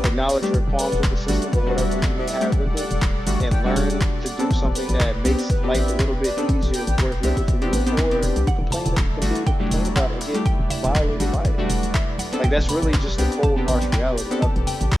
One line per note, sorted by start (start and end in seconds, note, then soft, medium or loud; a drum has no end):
0.00 0.37 A1 medium
0.00 0.39 B3 loud
0.00 0.39 C4 medium
0.00 0.40 D4 medium
0.00 0.40 G4 loud
0.00 0.50 G4 medium
0.00 0.50 B4 medium
0.00 8.43 D5 loud
0.04 kick loud
0.04 clap loud
0.04 closed hi-hat medium
0.04 shaker soft
0.29 open hi-hat medium
0.29 shaker medium
0.42 1.25 G3 medium
0.42 1.25 A3 medium
0.42 1.26 D4 medium
0.42 1.26 G4 medium
0.42 closed hi-hat soft
0.42 shaker soft
0.54 4.47 G3 medium
0.54 4.47 A4 medium
0.54 4.47 F#5 medium
0.54 kick loud
0.54 closed hi-hat medium
0.54 shaker soft
0.68 0.76 E1 loud
0.79 1.00 B4 loud
0.79 open hi-hat loud
0.79 shaker medium
0.92 1.01 E1 loud
0.92 closed hi-hat medium
0.92 shaker soft
1.03 1.23 D1 medium
1.03 kick loud
1.03 clap loud
1.03 closed hi-hat medium
1.03 shaker soft
1.28 1.39 G1 loud
1.28 1.42 G3 loud
1.28 1.42 A3 medium
1.28 1.42 D4 medium
1.28 1.42 F#4 loud
1.28 open hi-hat medium
1.28 shaker medium
1.42 closed hi-hat medium
1.42 shaker soft
1.53 1.74 B4 medium
1.53 kick loud
1.53 closed hi-hat medium
1.53 shaker soft
1.66 2.37 G3 loud
1.66 2.38 A3 medium
1.66 2.38 D4 medium
1.66 2.38 F#4 loud
1.78 2.36 E1 medium
1.78 1.99 E5 medium
1.78 open hi-hat loud
1.78 shaker medium
1.91 closed hi-hat medium
1.91 shaker soft
2.03 kick loud
2.03 clap loud
2.03 closed hi-hat medium
2.03 shaker soft
2.16 2.36 E5 loud
2.27 open hi-hat medium
2.27 shaker medium
2.40 3.24 G3 medium
2.40 3.24 A3 medium
2.40 3.24 D4 medium
2.40 3.24 G4 medium
2.40 closed hi-hat soft
2.40 shaker soft
2.52 kick loud
2.52 closed hi-hat medium
2.52 shaker soft
2.66 2.74 E1 loud
2.77 2.86 D5 medium
2.77 open hi-hat loud
2.77 shaker medium
2.91 2.99 E1 medium
2.91 2.98 D5 medium
2.91 closed hi-hat medium
2.91 shaker soft
3.02 3.21 D1 medium
3.02 kick loud
3.02 clap loud
3.02 closed hi-hat medium
3.02 shaker soft
3.26 3.37 G1 loud
3.26 3.40 G3 loud
3.26 3.40 A3 medium
3.26 3.41 D4 medium
3.26 3.41 F#4 loud
3.26 open hi-hat medium
3.26 shaker medium
3.40 kick medium
3.40 closed hi-hat medium
3.40 shaker soft
3.51 3.60 G5 medium
3.51 kick loud
3.51 closed hi-hat medium
3.51 shaker soft
3.64 4.36 G3 loud
3.64 4.36 A3 medium
3.64 4.36 D4 loud
3.64 4.36 F#4 loud
3.64 3.72 G5 medium
3.76 4.34 E1 medium
3.76 open hi-hat loud
3.76 shaker medium
3.90 closed hi-hat medium
3.90 shaker soft
4.01 kick loud
4.01 clap loud
4.01 closed hi-hat medium
4.01 shaker soft
4.26 open hi-hat medium
4.26 shaker medium
4.39 5.22 B3 medium
4.39 5.22 C4 medium
4.39 5.22 D4 medium
4.39 5.23 A4 medium
4.39 closed hi-hat medium
4.39 shaker soft
4.51 8.43 G4 medium
4.51 8.43 B4 medium
4.51 kick loud
4.51 closed hi-hat medium
4.51 shaker soft
4.64 4.73 A1 loud
4.75 4.96 B4 loud
4.75 open hi-hat loud
4.75 shaker medium
4.89 4.97 A1 medium
4.89 closed hi-hat medium
4.89 shaker soft
5.00 5.20 G1 medium
5.00 kick loud
5.00 clap loud
5.00 closed hi-hat medium
5.00 shaker soft
5.25 5.35 C2 loud
5.25 5.39 B3 medium
5.25 5.39 C4 medium
5.25 5.39 D4 medium
5.25 5.39 G4 loud
5.25 open hi-hat medium
5.25 shaker medium
5.39 closed hi-hat medium
5.39 shaker soft
5.50 5.71 B4 medium
5.50 kick loud
5.50 closed hi-hat medium
5.50 shaker soft
5.63 6.34 B3 loud
5.63 6.34 C4 medium
5.63 6.35 D4 medium
5.63 6.35 G4 loud
5.75 6.32 A1 medium
5.75 5.95 E5 loud
5.75 open hi-hat loud
5.75 shaker medium
5.88 closed hi-hat medium
5.88 shaker medium
5.99 kick loud
5.99 clap loud
5.99 closed hi-hat medium
5.99 shaker soft
6.24 6.45 D5 loud
6.24 open hi-hat medium
6.24 shaker medium
6.37 7.20 B3 medium
6.37 7.21 C4 medium
6.37 7.21 D4 medium
6.37 7.21 A4 medium
6.37 closed hi-hat medium
6.37 shaker soft
6.49 kick loud
6.49 closed hi-hat medium
6.49 shaker soft
6.63 6.71 A1 loud
6.63 closed hi-hat soft
6.74 6.82 G5 medium
6.74 open hi-hat loud
6.74 shaker medium
6.87 6.96 A1 medium
6.87 6.95 G5 medium
6.87 closed hi-hat medium
6.87 shaker soft
6.99 7.18 G1 medium
6.99 kick loud
6.99 clap loud
6.99 closed hi-hat medium
6.99 shaker soft
7.12 closed hi-hat soft
7.23 7.34 C2 loud
7.23 7.37 B3 medium
7.23 7.37 C4 medium
7.23 7.37 D4 medium
7.23 7.37 G4 loud
7.23 7.44 E5 medium
7.23 open hi-hat medium
7.23 shaker medium
7.37 kick medium
7.37 closed hi-hat medium
7.37 shaker soft
7.48 kick loud
7.48 closed hi-hat medium
7.48 shaker soft
7.61 7.84 B3 loud
7.61 7.84 C4 medium
7.61 7.84 D4 medium
7.61 7.84 G4 loud
7.61 closed hi-hat soft
7.73 8.22 A1 medium
7.73 7.82 B4 medium
7.73 open hi-hat loud
7.73 shaker medium
7.86 8.08 B3 loud
7.86 8.08 C4 medium
7.86 8.08 D4 medium
7.86 8.08 G4 loud
7.86 7.94 B4 medium
7.86 closed hi-hat medium
7.86 shaker soft
7.98 kick loud
7.98 clap loud
7.98 closed hi-hat medium
7.98 shaker soft
8.11 8.46 B3 medium
8.11 8.46 C4 medium
8.11 8.46 D4 medium
8.11 8.46 G4 loud
8.11 closed hi-hat soft
8.23 8.33 E1 medium
8.23 open hi-hat medium
8.23 shaker medium
8.36 8.45 C2 loud
8.36 closed hi-hat medium
8.36 shaker soft
8.47 12.40 A3 medium
8.47 12.40 E4 medium
8.47 10.44 A4 medium
8.47 14.96 D5 loud
8.47 8.73 F#5 loud
8.47 kick loud
8.47 closed hi-hat medium
8.47 shaker soft
8.61 8.69 E1 loud
8.71 9.18 A5 loud
8.71 open hi-hat loud
8.71 low conga loud
8.71 shaker medium
8.86 8.94 E1 medium
8.86 closed hi-hat medium
8.86 low conga loud
8.86 shaker soft
8.97 9.16 D1 medium
8.97 kick loud
8.97 clap loud
8.97 closed hi-hat medium
8.97 shaker soft
9.11 high conga medium
9.21 9.32 G1 loud
9.21 9.35 G3 medium
9.21 9.36 A3 medium
9.21 9.36 D4 medium
9.21 9.36 F#4 loud
9.21 open hi-hat loud
9.21 shaker medium
9.35 closed hi-hat medium
9.35 shaker soft
9.46 9.98 G5 loud
9.46 kick loud
9.46 closed hi-hat medium
9.46 shaker soft
9.59 10.32 F#3 loud
9.59 10.31 G3 loud
9.59 10.31 A3 medium
9.59 10.31 D4 medium
9.71 10.29 E1 medium
9.71 open hi-hat loud
9.71 low conga medium
9.71 shaker medium
9.85 closed hi-hat medium
9.85 high conga medium
9.85 shaker soft
9.96 10.47 F#5 loud
9.96 kick loud
9.96 clap loud
9.96 closed hi-hat medium
9.96 shaker soft
10.21 open hi-hat medium
10.21 shaker medium
10.34 11.17 G3 medium
10.34 11.17 A3 medium
10.34 11.17 D4 medium
10.34 11.18 G4 medium
10.34 closed hi-hat medium
10.34 shaker soft
10.46 14.96 B4 medium
10.46 10.71 G5 loud
10.46 kick loud
10.46 closed hi-hat medium
10.46 shaker soft
10.59 10.68 E1 loud
10.70 11.41 E5 medium
10.70 open hi-hat loud
10.70 low conga medium
10.70 shaker medium
10.84 10.93 E1 loud
10.84 closed hi-hat medium
10.84 low conga loud
10.84 shaker soft
10.95 11.15 D1 medium
10.95 kick loud
10.95 clap loud
10.95 closed hi-hat medium
10.95 shaker soft
11.09 high conga medium
11.20 11.30 G1 loud
11.20 11.34 G3 medium
11.20 11.34 A3 medium
11.20 11.34 D4 medium
11.20 11.34 F#4 loud
11.20 open hi-hat loud
11.20 shaker medium
11.34 kick medium
11.34 closed hi-hat medium
11.34 shaker soft
11.45 kick loud
11.45 closed hi-hat medium
11.45 shaker soft
11.58 12.29 G3 loud
11.58 12.29 A3 medium
11.58 12.30 D4 medium
11.58 12.30 F#4 loud
11.58 high conga medium
11.70 12.27 E1 medium
11.70 open hi-hat loud
11.70 shaker medium
11.83 closed hi-hat medium
11.83 high conga medium
11.83 shaker soft
11.94 12.06 E5 medium
11.94 kick loud
11.94 clap loud
11.94 closed hi-hat medium
11.94 shaker soft
12.18 12.45 F#5 medium
12.18 open hi-hat medium
12.18 high conga medium
12.18 shaker medium
12.32 13.15 B3 medium
12.32 13.16 C4 medium
12.32 13.16 D4 medium
12.32 13.16 A4 medium
12.32 closed hi-hat medium
12.32 shaker soft
12.44 14.96 G4 medium
12.44 12.70 G5 loud
12.44 kick loud
12.44 closed hi-hat medium
12.44 shaker soft
12.58 12.66 A1 loud
12.69 13.15 B5 loud
12.69 open hi-hat loud
12.69 low conga medium
12.69 shaker medium
12.82 12.91 A1 medium
12.82 closed hi-hat medium
12.82 low conga medium
12.82 shaker soft
12.94 13.13 G1 medium
12.94 kick loud
12.94 clap loud
12.94 closed hi-hat medium
12.94 shaker soft
13.08 high conga medium
13.18 13.29 C2 loud
13.18 13.32 B3 medium
13.18 13.32 C4 medium
13.18 13.32 D4 medium
13.18 13.32 G4 loud
13.18 open hi-hat loud
13.18 shaker medium
13.32 closed hi-hat medium
13.32 shaker soft
13.43 13.89 A5 loud
13.43 kick loud
13.43 closed hi-hat medium
13.43 shaker soft
13.56 14.28 B3 loud
13.56 14.28 C4 medium
13.56 14.28 D4 medium
13.56 14.28 G4 loud
13.68 14.26 A1 medium
13.68 open hi-hat loud
13.68 low conga medium
13.68 shaker medium
13.82 closed hi-hat medium
13.82 high conga medium
13.82 shaker soft
13.93 14.44 G5 loud
13.93 kick loud
13.93 clap loud
13.93 closed hi-hat medium
13.93 shaker soft
14.18 open hi-hat medium
14.18 shaker medium
14.30 14.96 B3 medium
14.30 14.96 C4 medium
14.30 14.96 D4 medium
14.30 14.96 A4 medium
14.30 closed hi-hat soft
14.30 shaker soft
14.42 14.53 A5 loud
14.42 kick loud
14.42 closed hi-hat medium
14.42 shaker soft
14.56 14.64 A1 loud
14.56 closed hi-hat soft
14.67 14.96 G5 medium
14.67 open hi-hat loud
14.67 low conga medium
14.67 shaker medium
14.81 14.89 A1 medium
14.81 closed hi-hat medium
14.81 low conga medium
14.81 shaker soft
14.92 14.96 G1 medium
14.92 kick loud
14.92 clap loud
14.92 closed hi-hat medium
14.92 shaker soft